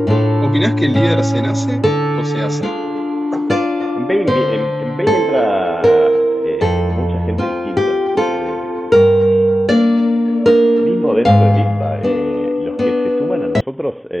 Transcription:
0.07 0.92 A2 medium
0.07 0.93 D4 soft
0.07 0.94 F4 soft
0.07 0.93 A4 medium
0.94 1.78 A2 soft
0.94 1.79 C#4 soft
0.94 1.79 E4 soft
1.83 2.62 D3 medium
1.83 3.47 A4 loud
2.63 3.49 D4 medium
2.63 3.49 F4 medium
3.50 4.25 D4 medium
3.50 4.25 F4 medium
3.50 4.26 D5 medium
4.27 5.04 D3 medium
4.27 5.04 C5 medium
5.07 5.83 C4 medium
5.07 5.83 E4 medium
5.07 5.81 A4 medium
5.84 6.58 C4 soft
5.84 6.58 E4 medium
5.84 6.58 A#4 medium
6.61 7.36 F2 medium
6.61 7.73 A4 medium
7.38 8.16 C4 medium
7.38 8.16 F4 medium
7.77 8.15 G4 medium
8.17 8.89 C4 medium
8.17 8.90 F4 medium
8.17 8.90 A4 medium
8.92 9.66 G2 medium
8.92 9.65 A#4 medium
9.68 10.44 A#3 soft
9.68 10.45 D4 medium
9.68 10.41 D5 medium
10.46 11.21 A#3 medium
10.46 11.22 D4 medium
10.46 11.22 A#4 medium
11.25 12.00 G#2 medium
11.25 13.51 F5 loud
12.03 12.78 B3 medium
12.03 12.78 D4 medium
12.79 13.52 B3 medium
12.79 13.52 D4 medium
13.55 13.61 A2 medium
13.55 13.61 E5 loud

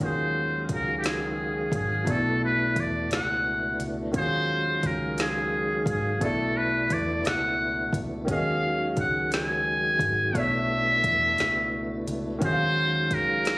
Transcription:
0.00 0.65 D#2 medium
0.00 2.02 D#3 medium
0.00 2.05 D#3 medium
0.00 2.05 F#3 medium
0.00 2.05 G#3 medium
0.00 2.03 C#4 medium
0.00 2.04 F4 soft
0.00 2.05 F#4 medium
0.00 2.05 F5 medium
0.00 kick loud
0.00 closed hi-hat medium
0.04 2.06 G#4 medium
0.04 0.67 C5 medium
0.69 1.69 C#2 medium
0.69 kick medium
0.69 closed hi-hat medium
0.74 0.97 A#4 medium
0.98 1.08 G4 medium
1.04 1.74 G#4 medium
1.04 snare loud
1.04 closed hi-hat medium
1.72 2.04 G#1 medium
1.72 kick medium
1.72 closed hi-hat medium
1.76 2.12 G#4 medium
2.05 2.72 B1 medium
2.05 4.09 B2 medium
2.05 4.10 A3 medium
2.05 4.12 A3 medium
2.05 4.12 B3 medium
2.05 4.12 D4 medium
2.05 4.11 D4 soft
2.05 4.12 E4 medium
2.05 kick loud
2.05 closed hi-hat medium
2.10 4.12 E4 medium
2.10 2.44 A4 loud
2.10 4.12 D5 medium
2.45 2.81 B4 medium
2.76 3.08 E2 loud
2.76 3.13 D5 medium
2.76 kick medium
2.76 closed hi-hat medium
3.11 3.76 C#2 loud
3.11 3.86 F#5 medium
3.11 snare loud
3.11 closed hi-hat medium
3.80 4.15 C#2 medium
3.80 closed hi-hat medium
4.12 4.79 D#2 medium
4.12 6.16 D#3 medium
4.12 6.19 D#3 medium
4.12 6.19 F#3 medium
4.12 6.19 G#3 medium
4.12 6.17 C#4 medium
4.12 6.18 F4 medium
4.12 6.19 F5 medium
4.12 kick loud
4.12 closed hi-hat medium
4.17 6.19 F#4 medium
4.17 6.19 G#4 medium
4.17 4.88 C5 loud
4.83 5.83 C#2 loud
4.83 5.19 A#4 medium
4.83 kick medium
4.83 closed hi-hat medium
5.18 5.84 G#4 medium
5.18 snare loud
5.18 closed hi-hat medium
5.86 6.18 G#1 medium
5.86 6.25 G#4 medium
5.86 kick loud
5.86 closed hi-hat medium
6.19 6.86 B1 loud
6.19 8.23 B2 medium
6.19 8.24 A3 medium
6.19 8.26 A3 medium
6.19 8.26 B3 medium
6.19 8.26 D4 medium
6.19 8.25 D4 medium
6.19 8.26 E4 medium
6.19 6.58 A4 loud
6.19 kick loud
6.19 closed hi-hat medium
6.25 8.26 E4 medium
6.25 8.27 D5 medium
6.57 6.94 B4 medium
6.90 7.22 E2 medium
6.90 7.28 D5 medium
6.90 kick medium
6.90 closed hi-hat medium
7.25 7.90 C#2 medium
7.25 8.03 F#5 medium
7.25 snare medium
7.25 closed hi-hat medium
7.93 8.29 C#2 medium
7.93 kick loud
7.93 closed hi-hat medium
8.25 8.93 D#2 medium
8.25 10.29 D#3 medium
8.25 10.32 D#3 medium
8.25 10.33 F#3 medium
8.25 10.33 G#3 medium
8.25 10.30 C#4 medium
8.25 10.32 F#4 medium
8.25 10.31 F#4 soft
8.25 kick loud
8.25 closed hi-hat medium
8.31 10.32 G#4 medium
8.31 10.33 D#5 medium
8.31 8.94 F5 loud
8.97 9.97 C#2 loud
8.97 9.31 F#5 medium
8.97 kick medium
8.97 closed hi-hat medium
9.32 10.39 G#5 loud
9.32 snare loud
9.32 closed hi-hat medium
9.99 10.31 G#1 medium
9.99 kick loud
9.99 closed hi-hat medium
10.32 11.00 B1 medium
10.32 12.36 B2 medium
10.32 12.37 A3 medium
10.32 12.40 A3 medium
10.32 12.40 B3 medium
10.32 12.40 D4 medium
10.32 12.38 D4 medium
10.32 12.40 E4 medium
10.32 kick loud
10.32 closed hi-hat medium
10.37 12.39 C#5 medium
10.37 12.09 E5 loud
10.37 12.40 E5 medium
11.04 11.35 E2 loud
11.04 kick medium
11.04 closed hi-hat medium
11.38 12.04 C#2 loud
11.38 snare medium
11.38 closed hi-hat medium
12.08 12.39 C#2 medium
12.08 closed hi-hat medium
12.39 13.12 D#2 loud
12.39 13.58 D#3 medium
12.39 13.58 F#3 medium
12.39 13.58 G#3 medium
12.39 13.58 C#4 medium
12.39 13.58 F#4 medium
12.39 13.58 F5 medium
12.39 kick loud
12.39 closed hi-hat medium
12.44 13.58 G#4 medium
12.44 13.15 C5 loud
12.44 12.51 E5 medium
12.53 13.58 F5 medium
13.11 13.58 C#2 loud
13.11 13.58 A#4 loud
13.11 kick medium
13.11 closed hi-hat medium
13.45 snare loud
13.45 closed hi-hat medium

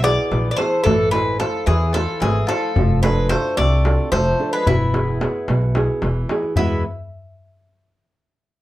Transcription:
0.00 0.15 B1 loud
0.00 0.30 B2 medium
0.00 0.48 B3 medium
0.00 0.47 B3 medium
0.00 0.48 E4 soft
0.00 0.50 D5 loud
0.00 darbuka tek medium
0.04 0.48 G#4 medium
0.17 darbuka tek soft
0.31 0.51 A#1 loud
0.31 0.84 E3 medium
0.31 darbuka tek medium
0.51 0.57 B3 medium
0.51 0.58 D5 medium
0.56 0.83 A3 medium
0.56 0.80 B3 medium
0.56 0.80 E4 soft
0.56 0.81 G#4 medium
0.56 0.83 C5 medium
0.56 darbuka tek medium
0.84 1.43 A1 medium
0.84 1.11 E3 medium
0.84 1.39 A3 medium
0.84 1.10 A4 medium
0.84 darbuka dum medium
1.11 1.38 G#3 medium
1.11 1.40 E4 soft
1.11 1.40 A4 soft
1.11 1.39 B4 medium
1.11 1.40 C5 medium
1.11 darbuka tek medium
1.39 1.65 F3 medium
1.39 1.84 E4 medium
1.39 1.65 A4 medium
1.39 1.84 A4 soft
1.39 1.85 C5 medium
1.39 darbuka tek medium
1.54 darbuka tek soft
1.66 2.05 E2 loud
1.66 1.92 E3 medium
1.66 2.21 E3 medium
1.66 1.94 G#4 medium
1.66 darbuka tek medium
1.93 2.19 F3 medium
1.93 2.39 E4 medium
1.93 2.20 A4 medium
1.93 2.39 A4 medium
1.93 darbuka tek medium
1.97 2.40 C5 medium
2.08 darbuka tek soft
2.20 2.41 G#1 loud
2.20 2.46 E3 medium
2.20 2.75 A3 medium
2.20 2.48 G#4 medium
2.20 darbuka tek medium
2.47 2.99 F3 medium
2.47 2.71 E4 medium
2.47 2.99 A4 medium
2.47 2.71 A4 soft
2.47 2.72 C5 medium
2.47 darbuka tek medium
2.76 3.33 F1 loud
2.76 3.30 F3 medium
2.76 darbuka dum loud
3.03 3.29 G#3 medium
3.03 3.30 D4 soft
3.03 3.30 F4 soft
3.03 3.31 A4 medium
3.03 3.28 B4 medium
3.03 darbuka tek medium
3.29 3.57 A3 medium
3.29 3.75 D4 medium
3.29 3.75 F4 medium
3.29 3.75 A4 medium
3.29 3.57 C5 medium
3.29 darbuka tek medium
3.44 darbuka tek soft
3.57 3.96 C2 loud
3.57 4.11 C3 medium
3.57 4.09 A3 medium
3.57 4.11 D5 loud
3.57 darbuka tek medium
3.85 4.29 D4 medium
3.85 4.29 F4 soft
3.85 4.29 A4 medium
3.85 darbuka tek medium
3.99 darbuka tek soft
4.12 4.31 F1 loud
4.12 4.65 F3 medium
4.12 4.51 A3 medium
4.12 4.50 C5 medium
4.12 darbuka tek medium
4.40 4.61 D4 medium
4.40 4.62 F4 soft
4.40 4.62 A4 medium
4.53 4.66 G#3 medium
4.53 4.67 B4 medium
4.67 5.24 E1 medium
4.67 5.20 E3 medium
4.67 5.99 B3 medium
4.67 5.99 E4 medium
4.67 darbuka dum loud
4.81 darbuka tek soft
4.94 5.19 B3 medium
4.94 5.20 E4 soft
4.94 5.20 G#4 medium
4.94 darbuka tek medium
5.21 5.65 B3 medium
5.21 5.65 E4 medium
5.21 5.65 G#4 medium
5.21 darbuka tek medium
5.48 5.86 B1 loud
5.48 6.02 B2 medium
5.48 darbuka tek medium
5.62 darbuka tek soft
5.75 6.19 B3 soft
5.75 6.19 E4 soft
5.75 6.20 G#4 medium
5.75 darbuka tek medium
6.02 6.22 E1 medium
6.02 6.56 E3 medium
6.02 darbuka tek medium
6.29 6.52 B3 soft
6.29 6.53 E4 soft
6.29 6.53 G#4 medium
6.29 darbuka tek medium
6.43 darbuka tek soft
6.56 6.82 E2 medium
6.56 6.83 E2 medium
6.56 6.83 B2 medium
6.56 6.84 E3 soft
6.56 6.84 G#3 medium
6.56 6.83 B3 medium
6.56 6.82 E4 medium
6.56 darbuka dum medium
6.60 6.84 B3 medium

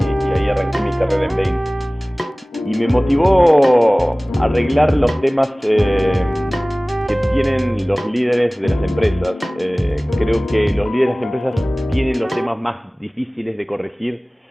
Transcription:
0.00 1.25 C2 loud
0.00 2.47 A#3 medium
0.00 2.49 D4 medium
0.00 2.51 D#4 medium
0.00 0.69 G4 loud
0.00 kick loud
0.00 closed hi-hat medium
0.07 2.52 G4 medium
0.21 closed hi-hat medium
0.36 kick medium
0.36 closed hi-hat medium
0.57 closed hi-hat medium
0.73 1.10 F4 loud
0.73 cross-stick loud
0.73 closed hi-hat medium
0.92 closed hi-hat soft
1.09 1.31 D#4 medium
1.09 closed hi-hat medium
1.29 2.14 A#1 medium
1.29 2.01 G4 medium
1.29 closed hi-hat soft
1.45 kick medium
1.45 closed hi-hat medium
1.66 closed hi-hat soft
1.81 closed hi-hat medium
2.01 closed hi-hat soft
2.18 cross-stick loud
2.18 closed hi-hat medium
2.38 closed hi-hat soft
2.52 2.89 A#3 soft
2.52 2.90 D4 soft
2.52 2.90 D#4 soft
2.52 closed hi-hat medium
2.57 2.89 F4 medium
2.73 closed hi-hat medium
2.84 4.28 C4 medium
2.84 4.30 C#4 medium
2.89 3.20 A#1 loud
2.89 4.32 F4 medium
2.89 kick loud
2.89 closed hi-hat medium
2.94 4.33 G#4 medium
3.10 closed hi-hat soft
3.25 3.42 C#2 medium
3.25 kick medium
3.25 closed hi-hat medium
3.46 closed hi-hat medium
3.62 cross-stick loud
3.62 closed hi-hat medium
3.81 closed hi-hat soft
3.98 4.28 A#1 medium
3.98 closed hi-hat medium
4.20 closed hi-hat soft
4.29 5.72 A#3 medium
4.29 5.75 C#4 medium
4.34 4.64 D#2 loud
4.34 5.76 F4 medium
4.34 kick medium
4.34 closed hi-hat medium
4.39 5.78 G4 medium
4.55 closed hi-hat soft
4.70 5.17 D#2 medium
4.70 closed hi-hat medium
4.89 kick medium
4.89 closed hi-hat soft
5.07 cross-stick loud
5.07 closed hi-hat medium
5.27 closed hi-hat medium
5.43 closed hi-hat medium
5.62 closed hi-hat medium
5.74 8.61 A#3 medium
5.74 8.63 C4 medium
5.79 7.03 G#1 loud
5.79 8.65 D#4 medium
5.79 6.47 G4 medium
5.79 kick loud
5.79 closed hi-hat medium
5.84 8.67 G4 medium
5.99 closed hi-hat medium
6.14 kick medium
6.14 closed hi-hat medium
6.35 closed hi-hat medium
6.51 6.90 F4 medium
6.51 cross-stick loud
6.51 closed hi-hat medium
6.71 closed hi-hat soft
6.88 7.08 G4 loud
6.88 closed hi-hat medium
7.08 7.92 G1 medium
7.08 7.76 C5 loud
7.08 closed hi-hat soft
7.23 kick medium
7.23 closed hi-hat medium
7.44 closed hi-hat medium
7.59 closed hi-hat medium
7.79 closed hi-hat soft
7.96 cross-stick loud
7.96 closed hi-hat medium
8.16 closed hi-hat soft
8.32 closed hi-hat medium
8.51 closed hi-hat medium
8.63 10.07 A3 medium
8.63 10.09 C4 medium
8.68 8.98 D2 loud
8.68 10.11 E4 medium
8.68 kick loud
8.68 closed hi-hat medium
8.74 10.12 F4 medium
8.88 closed hi-hat medium
9.03 9.20 F2 medium
9.03 kick medium
9.03 closed hi-hat medium
9.25 closed hi-hat medium
9.40 cross-stick loud
9.40 closed hi-hat medium
9.59 closed hi-hat soft
9.78 10.08 D2 medium
9.78 kick medium
9.78 closed hi-hat medium
9.98 closed hi-hat soft
10.09 11.51 A#3 medium
10.09 11.54 B3 medium
10.09 closed hi-hat medium
10.13 10.43 C#2 loud
10.13 11.55 D#4 medium
10.13 kick loud
10.19 11.57 F4 loud
10.33 closed hi-hat medium
10.48 10.79 C#2 medium
10.48 closed hi-hat medium
10.67 kick medium
10.67 closed hi-hat soft
10.85 11.04 B5 medium
11.06 11.20 G5 medium
11.23 11.55 F5 medium
11.53 12.46 A#3 medium
11.53 12.46 D5 medium
11.53 kick loud
11.57 12.04 C2 loud
11.57 12.46 D#4 medium
11.57 closed hi-hat medium
11.63 12.46 G4 medium
11.77 closed hi-hat medium
11.92 kick medium
11.92 closed hi-hat medium
12.14 closed hi-hat medium
12.24 12.31 F#4 medium
12.30 12.46 G4 loud
12.30 cross-stick loud
12.30 closed hi-hat medium

